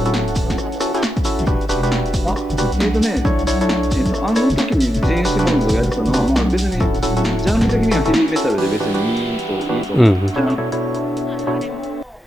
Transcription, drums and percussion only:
0.05 closed hi-hat medium
0.05 shekere soft
0.14 snare loud
0.14 shekere soft
0.28 closed hi-hat medium
0.28 shekere soft
0.35 kick loud
0.35 open hi-hat loud
0.35 shekere medium
0.50 kick medium
0.50 snare medium
0.50 closed hi-hat medium
0.50 shekere soft
0.58 cross-stick medium
0.58 shekere soft
0.72 closed hi-hat soft
0.72 shekere soft
0.80 cross-stick medium
0.80 open hi-hat loud
0.80 shekere medium
0.95 closed hi-hat medium
0.95 shekere soft
1.03 snare loud
1.03 shekere medium
1.16 kick loud
1.16 closed hi-hat soft
1.16 shekere soft
1.25 open hi-hat loud
1.25 shekere loud
1.38 closed hi-hat medium
1.38 shekere soft
1.47 kick loud
1.47 shekere soft
1.61 closed hi-hat soft
1.61 shekere soft
1.69 open hi-hat medium
1.69 shekere medium
1.83 closed hi-hat medium
1.83 shekere soft
1.92 snare loud
1.92 shekere soft
2.06 closed hi-hat medium
2.06 shekere soft
2.14 kick loud
2.14 open hi-hat loud
2.14 shekere medium
2.27 closed hi-hat medium
2.27 shekere soft
2.36 cross-stick medium
2.36 shekere medium
2.50 closed hi-hat medium
2.50 shekere soft
2.58 cross-stick medium
2.58 open hi-hat loud
2.58 shekere medium
2.72 closed hi-hat medium
2.72 shekere soft
2.80 snare loud
2.80 shekere medium
2.94 closed hi-hat soft
2.94 shekere soft
3.03 open hi-hat loud
3.03 shekere loud
3.17 closed hi-hat medium
3.17 shekere soft
3.25 kick loud
3.25 shekere medium
3.39 closed hi-hat soft
3.39 shekere soft
3.47 open hi-hat loud
3.47 shekere medium
3.61 closed hi-hat medium
3.61 shekere soft
3.69 snare loud
3.69 shekere soft
3.83 closed hi-hat medium
3.83 shekere soft
3.91 kick loud
3.91 open hi-hat loud
3.91 shekere medium
4.06 kick medium
4.06 closed hi-hat medium
4.06 shekere soft
4.14 cross-stick medium
4.14 shekere medium
4.28 closed hi-hat medium
4.28 shekere soft
4.36 cross-stick medium
4.36 open hi-hat loud
4.36 shekere medium
4.50 closed hi-hat medium
4.50 shekere soft
4.58 snare loud
4.58 shekere medium
4.72 kick loud
4.72 closed hi-hat soft
4.72 shekere soft
4.80 open hi-hat loud
4.80 shekere medium
4.94 closed hi-hat medium
4.94 shekere soft
5.03 kick loud
5.03 shekere soft
5.17 closed hi-hat soft
5.17 shekere soft
5.25 open hi-hat loud
5.25 shekere medium
5.39 closed hi-hat medium
5.39 shekere soft
5.46 snare loud
5.46 shekere soft
5.61 closed hi-hat medium
5.61 shekere soft
5.69 kick loud
5.69 open hi-hat loud
5.69 shekere medium
5.83 closed hi-hat medium
5.83 shekere soft
5.92 cross-stick medium
5.92 shekere soft
6.06 closed hi-hat medium
6.06 shekere soft
6.14 cross-stick medium
6.14 open hi-hat loud
6.14 shekere medium
6.27 closed hi-hat medium
6.27 shekere soft
6.36 snare loud
6.36 shekere medium
6.50 closed hi-hat soft
6.50 shekere soft
6.58 open hi-hat loud
6.58 shekere loud
6.72 closed hi-hat medium
6.72 shekere soft
6.80 kick loud
6.80 shekere soft
6.95 closed hi-hat soft
6.95 shekere soft
7.03 open hi-hat loud
7.03 shekere medium
7.17 closed hi-hat medium
7.17 shekere soft
7.24 snare loud
7.24 shekere medium
7.39 closed hi-hat medium
7.39 shekere soft
7.47 kick medium
7.47 cross-stick soft
7.47 open hi-hat loud
7.47 shekere medium
7.61 kick medium
7.61 snare medium
7.61 closed hi-hat medium
7.61 shekere soft
7.69 cross-stick medium
7.69 shekere soft
7.83 closed hi-hat medium
7.83 shekere soft
7.92 cross-stick medium
7.92 open hi-hat loud
7.92 shekere medium
8.05 closed hi-hat medium
8.05 shekere soft
8.14 snare loud
8.14 shekere medium
8.28 closed hi-hat soft
8.28 shekere soft
8.36 open hi-hat loud
8.36 shekere medium
8.50 closed hi-hat medium
8.50 shekere soft
8.58 crash medium
8.72 closed hi-hat soft
8.95 closed hi-hat medium
9.17 closed hi-hat soft
9.39 closed hi-hat medium
9.61 closed hi-hat soft
9.83 closed hi-hat medium
10.06 closed hi-hat soft
10.28 closed hi-hat medium
10.50 closed hi-hat soft
10.72 closed hi-hat medium
10.95 closed hi-hat soft
11.17 closed hi-hat medium
11.39 closed hi-hat soft
11.61 closed hi-hat medium
11.83 closed hi-hat soft

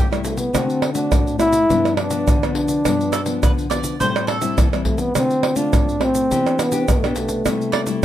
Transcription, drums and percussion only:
0.13 pandeiro soft
0.13 tamborim medium
0.13 shaker soft
0.25 pandeiro medium
0.25 shaker medium
0.37 pandeiro medium
0.37 shaker medium
0.55 pandeiro medium
0.55 tamborim medium
0.55 shaker medium
0.55 surdo medium
0.70 pandeiro soft
0.70 shaker soft
0.82 pandeiro medium
0.82 tamborim medium
0.95 pandeiro medium
0.95 shaker medium
1.12 pandeiro medium
1.12 tamborim medium
1.12 shaker medium
1.12 surdo loud
1.27 pandeiro soft
1.27 shaker soft
1.40 pandeiro medium
1.40 tamborim medium
1.40 shaker medium
1.53 pandeiro medium
1.53 shaker medium
1.70 pandeiro medium
1.70 shaker medium
1.70 surdo medium
1.85 pandeiro soft
1.85 tamborim medium
1.85 shaker soft
1.97 pandeiro medium
1.97 tamborim medium
2.11 pandeiro medium
2.11 shaker medium
2.28 pandeiro medium
2.28 tamborim medium
2.28 shaker medium
2.28 surdo loud
2.43 pandeiro soft
2.43 tamborim medium
2.43 shaker soft
2.55 pandeiro medium
2.68 pandeiro medium
2.68 shaker medium
2.85 pandeiro medium
2.85 tamborim medium
2.85 shaker medium
2.85 surdo medium
3.01 pandeiro soft
3.01 shaker soft
3.13 pandeiro medium
3.13 tamborim medium
3.13 shaker medium
3.26 pandeiro medium
3.26 shaker medium
3.43 pandeiro medium
3.43 tamborim medium
3.43 shaker medium
3.43 surdo loud
3.58 pandeiro soft
3.58 shaker soft
3.71 pandeiro medium
3.71 tamborim medium
3.71 shaker medium
3.84 pandeiro medium
3.84 shaker medium
4.01 pandeiro medium
4.01 shaker medium
4.01 surdo medium
4.16 pandeiro soft
4.16 tamborim medium
4.16 shaker soft
4.28 pandeiro medium
4.28 tamborim medium
4.42 pandeiro medium
4.42 shaker medium
4.58 pandeiro medium
4.58 tamborim medium
4.58 shaker medium
4.58 surdo loud
4.73 pandeiro soft
4.73 tamborim medium
4.73 shaker soft
4.85 pandeiro medium
4.85 surdo medium
4.98 pandeiro medium
4.98 shaker medium
5.15 pandeiro medium
5.15 tamborim medium
5.15 shaker medium
5.15 surdo medium
5.30 pandeiro soft
5.30 shaker soft
5.43 pandeiro medium
5.43 tamborim medium
5.56 pandeiro medium
5.56 shaker medium
5.73 pandeiro medium
5.73 tamborim medium
5.73 shaker medium
5.73 surdo loud
5.89 pandeiro soft
5.89 shaker soft
6.01 pandeiro medium
6.01 tamborim medium
6.15 pandeiro medium
6.15 shaker medium
6.31 pandeiro medium
6.31 shaker medium
6.31 surdo medium
6.46 pandeiro soft
6.46 tamborim medium
6.46 shaker soft
6.59 pandeiro medium
6.59 tamborim medium
6.59 shaker medium
6.72 pandeiro medium
6.72 shaker medium
6.88 pandeiro medium
6.88 tamborim medium
6.88 shaker medium
6.88 surdo loud
7.04 pandeiro soft
7.04 tamborim medium
7.04 shaker soft
7.16 pandeiro medium
7.16 shaker medium
7.29 pandeiro medium
7.29 shaker medium
7.46 pandeiro medium
7.46 tamborim medium
7.46 shaker medium
7.46 surdo medium
7.61 pandeiro soft
7.61 shaker soft
7.73 pandeiro medium
7.73 tamborim medium
7.86 pandeiro medium
7.86 shaker medium

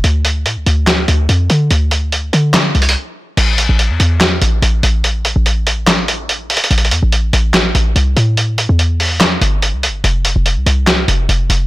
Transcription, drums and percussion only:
0.04 closed hi-hat medium
0.25 closed hi-hat medium
0.46 closed hi-hat medium
0.66 closed hi-hat medium
0.87 snare loud
0.87 clap medium
0.87 closed hi-hat medium
1.08 closed hi-hat medium
1.29 closed hi-hat medium
1.50 closed hi-hat medium
1.71 closed hi-hat medium
1.91 closed hi-hat medium
2.12 closed hi-hat medium
2.33 closed hi-hat medium
2.54 snare loud
2.54 clap medium
2.54 closed hi-hat medium
2.75 closed hi-hat soft
2.82 closed hi-hat medium
2.89 closed hi-hat medium
3.37 closed hi-hat medium
3.37 crash loud
3.58 closed hi-hat medium
3.79 closed hi-hat medium
4.00 closed hi-hat medium
4.21 snare loud
4.21 clap medium
4.21 closed hi-hat medium
4.42 closed hi-hat medium
4.62 closed hi-hat medium
4.83 closed hi-hat medium
5.04 closed hi-hat medium
5.25 closed hi-hat medium
5.46 closed hi-hat medium
5.67 closed hi-hat medium
5.87 snare loud
5.87 clap medium
5.87 closed hi-hat medium
6.08 closed hi-hat medium
6.29 closed hi-hat medium
6.50 closed hi-hat medium
6.50 open hi-hat medium
6.57 closed hi-hat medium
6.64 closed hi-hat medium
6.71 closed hi-hat medium
6.78 closed hi-hat medium
6.85 closed hi-hat soft
6.91 closed hi-hat medium
7.12 closed hi-hat medium
7.33 closed hi-hat medium
7.54 snare loud
7.54 clap medium
7.54 closed hi-hat medium
7.75 closed hi-hat medium
7.96 closed hi-hat medium
8.17 closed hi-hat medium
8.37 closed hi-hat medium
8.58 closed hi-hat medium
8.79 closed hi-hat medium
9.00 open hi-hat medium
9.21 snare loud
9.21 clap medium
9.21 closed hi-hat medium
9.42 closed hi-hat medium
9.62 closed hi-hat medium
9.83 closed hi-hat medium
10.04 closed hi-hat medium
10.25 closed hi-hat medium
10.46 closed hi-hat medium
10.66 closed hi-hat medium
10.87 snare loud
10.87 clap medium
10.87 closed hi-hat medium
11.08 closed hi-hat medium
11.29 closed hi-hat medium
11.50 closed hi-hat medium

